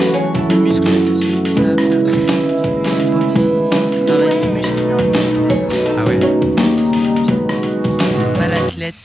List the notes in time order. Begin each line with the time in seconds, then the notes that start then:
Already playing: F#1 E3 F#3 A3 C#4 E4 F#4 A4
0.00 F#4 B4, snare
0.14 G#4 C#5, closed hi-hat
0.35 F#1 E4 A4, kick, closed hi-hat
0.49 F#3 C#4 E4 A4, closed hi-hat
0.70 F#2, kick
0.84 F#3 C#4 E4 A4, snare, closed hi-hat
1.06 closed hi-hat
1.21 closed hi-hat, open hi-hat
1.33 closed hi-hat
1.45 closed hi-hat
1.55 G#1 C#3 G#3 C#4 E4 B4, kick, closed hi-hat
1.78 cross-stick, closed hi-hat
1.92 B1, closed hi-hat
2.13 G#1, kick, closed hi-hat
2.28 snare, closed hi-hat
2.49 closed hi-hat
2.64 G#1, kick, closed hi-hat
2.84 snare, closed hi-hat
3.00 closed hi-hat
3.21 closed hi-hat
3.34 G#1 G#3 C#4 E4 B4, kick, closed hi-hat
3.70 G#3 C#4 E4 B4, snare, closed hi-hat
3.92 closed hi-hat
4.06 B2 A3 D#4 F#4 B4, closed hi-hat, open hi-hat
4.19 closed hi-hat
4.31 closed hi-hat
4.43 B1, kick, closed hi-hat
4.64 cross-stick, closed hi-hat
4.78 A1, closed hi-hat
4.99 B1, kick, closed hi-hat
5.13 snare, closed hi-hat
5.35 B2, closed hi-hat
5.50 B1 G#4 C#5, kick, closed hi-hat
5.70 F#4 B4, snare, closed hi-hat
5.85 D#4 A4, closed hi-hat
6.06 B1 C#4 F#4, kick, closed hi-hat
6.21 A3 D#4 F#4 C#5, closed hi-hat
6.42 D#2, kick
6.56 C#3 G3 A#3 D#4 G4 C#5, snare, closed hi-hat
6.78 closed hi-hat
6.93 closed hi-hat, open hi-hat
7.05 closed hi-hat
7.16 closed hi-hat
7.27 G#1 B2 G#3 D#4 F#4 B4, kick, closed hi-hat
7.49 cross-stick, closed hi-hat
7.63 B1, closed hi-hat
7.84 G#1, kick, closed hi-hat
7.99 snare, closed hi-hat
8.20 closed hi-hat
8.35 G#1 C#5, kick, closed hi-hat
8.56 D#5, cross-stick, closed hi-hat